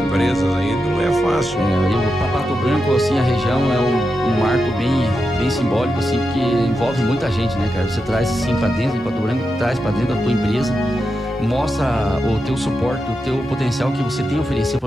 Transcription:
Already playing: F#1 C#4 A#4 C#5 F5
0.72 F4
1.53 F#1 F#4 C5 F#5
1.94 G#4 D#5 G#5
2.33 F#1 F#4 C5 F#5
2.74 G#4 D#5 G#5
3.13 F#1 F#4 C5 F#5
3.53 G#4 D#5 G#5
3.93 F#1 F#4 C5 F#5
4.32 F4 G#4 D#5 G#5
4.74 F1 D#4 F4 C#5 F5
5.15 G#4 F5 G#5
5.57 F1 C#4 F4 C#5 F5
5.96 G#4 F5 G#5
6.36 F1 F4 C#5 F5
6.77 G#4 F5 G#5
7.18 F1 F4 C#5 F5
7.60 G#4 F5 G#5
8.02 F#1 A#3 F#4 C#5 F#5
8.43 A#4 D#5
8.87 F#1 F#4 C#5 F#5
9.30 C4 A#4 D#5
9.71 G#1 C#4 F4 C#5 G#5
10.13 G#3 G#4 F5
10.55 G#1 A#3 F#4 D#5 G#5
10.99 C4 G#4 C5 F#5
11.46 C#2 C#4 F4 C#5 G#5
11.95 G#4 F5
12.43 C#2 F4 C#5 G#5
12.91 F5
13.40 C#2 C#5 G#5
13.87 F#4 F5
14.33 C#2 G#4 C#5 G#5

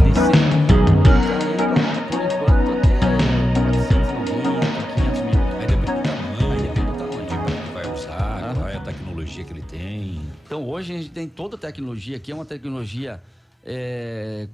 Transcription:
Already playing: E3 B3 C#4 D#4 A#4 C#5 D#5
0.15 E3 B3 C#4 D#4 B4, closed hi-hat, high conga
0.33 snare, closed hi-hat, high tom, high conga
0.51 closed hi-hat, high tom
0.69 B1 E3 B3 C#4 D#4 G#4, kick, closed hi-hat, high conga
0.87 closed hi-hat, mid tom, high conga
1.04 B1 F#3 B3 C#4 D#4 A#4 C#5 D#5 A#5, kick, closed hi-hat, crash
1.23 closed hi-hat
1.41 closed hi-hat
1.58 F#3 B3 C#4 D#4 A#4, closed hi-hat
1.76 snare, closed hi-hat
1.94 closed hi-hat
2.12 F#3 B3 C#4 D#4 C#5, closed hi-hat
2.30 closed hi-hat
2.47 F#3 B3 C#4 D#4 B4, kick, closed hi-hat
2.83 kick, closed hi-hat
3.01 B1 F#3 B3 C#4 D#4 C#5, closed hi-hat
3.19 snare, closed hi-hat
3.55 F#3 B3 C#4 D#4 A#4, closed hi-hat
3.73 closed hi-hat
3.90 B1 F#3 B3 C#4 D#4 A#4, kick, closed hi-hat
4.09 closed hi-hat
4.27 closed hi-hat
4.44 F#3 B3 C#4 D#4 A#4, closed hi-hat
4.62 snare, closed hi-hat
4.80 closed hi-hat
4.97 F#3 B3 C#4 D#4 C#5, kick, snare, closed hi-hat
5.16 closed hi-hat
5.33 F#3 B3 C#4 D#4 B4, kick, closed hi-hat
5.69 F#1, kick, closed hi-hat
5.87 F#3 B3 C#4 D#4 C#5, closed hi-hat
6.05 snare, closed hi-hat
6.40 C#2 E3 B3 C#4 D#4 G#4, kick, closed hi-hat
6.59 closed hi-hat
6.76 C#2 E3 B3 C#4 D#4 G#4, kick, closed hi-hat
6.94 closed hi-hat
7.12 closed hi-hat
7.30 E3 B3 C#4 D#4 G#4, closed hi-hat
7.48 snare, closed hi-hat
7.66 closed hi-hat
7.83 E3 B3 C#4 D#4 B4, closed hi-hat
8.02 closed hi-hat
8.19 E3 B3 C#4 D#4 A#4, kick, closed hi-hat
8.55 kick, closed hi-hat
8.73 C#2 E3 B3 C#4 D#4 B4, closed hi-hat
8.91 snare, closed hi-hat
9.26 E3 B3 C#4 D#4 G#4 C#5, closed hi-hat
9.44 closed hi-hat
9.62 C#2 E3 B3 C#4 D#4 G#4, kick, closed hi-hat
9.80 closed hi-hat
9.98 closed hi-hat
10.16 E3 B3 C#4 D#4 G#4, closed hi-hat
10.34 snare, closed hi-hat
10.52 closed hi-hat
10.69 E3 B3 C#4 D#4 B4, kick, snare, closed hi-hat
10.88 closed hi-hat
11.05 E3 B3 C#4 D#4 A#4, kick, closed hi-hat
11.23 closed hi-hat
11.40 G#1, kick, closed hi-hat
11.58 E3 B3 C#4 D#4 B4, closed hi-hat
11.77 snare, closed hi-hat
11.94 G#1
12.12 E3 B3 C#4 D#4 G#4, kick, closed hi-hat
12.30 closed hi-hat

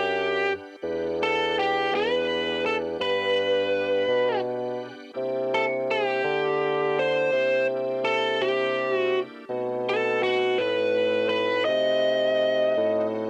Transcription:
Already playing: F#2 D4 G4 B4 F#5
0.82 E2 B3 D4 G4 F#5
1.23 A4
1.59 G4
1.92 E2 B4
2.66 A4
3.00 G2 B4
4.08 B2
5.13 C3 A#3 D4 E4 G4
5.54 A4
5.91 G4
6.24 D3
6.99 C5
7.32 C3
8.05 A4
8.41 C3 G4
8.95 F#4
9.49 B2 A3 C4 D#4 F#4
9.89 A4
10.23 F#4
10.58 A2 B4
11.29 B4
11.65 C3 D#5
12.77 A2

